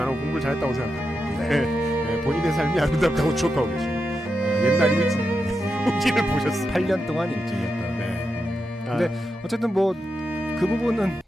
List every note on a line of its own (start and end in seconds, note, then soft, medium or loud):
0.00 4.21 D#2 medium
0.07 2.78 A#3 medium
0.07 0.99 G4 medium
0.07 1.40 D#5 medium
0.98 1.42 G#4 medium
1.43 2.34 A#4 medium
1.43 2.80 D5 medium
2.32 2.80 G#4 medium
2.79 4.22 A#3 medium
2.79 3.77 G4 medium
2.79 4.25 C5 medium
3.76 4.27 F4 medium
4.26 5.63 G2 medium
4.26 5.58 A#3 medium
4.26 5.20 C5 loud
4.26 5.58 D#5 medium
5.19 5.62 A#4 medium
5.61 7.01 G#2 medium
5.61 7.02 C4 medium
5.61 6.54 G#4 loud
5.61 6.97 D#5 medium
6.53 6.79 G4 medium
6.77 6.99 D#4 medium
6.99 9.69 A#2 medium
6.99 8.44 A#3 medium
6.99 8.41 F4 medium
6.99 8.47 D#5 medium
8.45 9.67 A#3 soft
8.45 9.70 D5 soft
9.90 11.21 D#2 soft
9.90 11.21 A#3 medium
9.90 10.83 D#4 medium
9.90 11.21 D#5 medium
10.82 11.21 F4 medium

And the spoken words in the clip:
안 하고 공부를 잘했다고 생각하며 네. 예, 본인의 삶이 아름답다고 추억하고 계신 아, 옛날 일진분의 후기를 보셨습니다. 8년 동안 일진이었던. 네. 음. 아, 근데 어쨌든 뭐그 부분은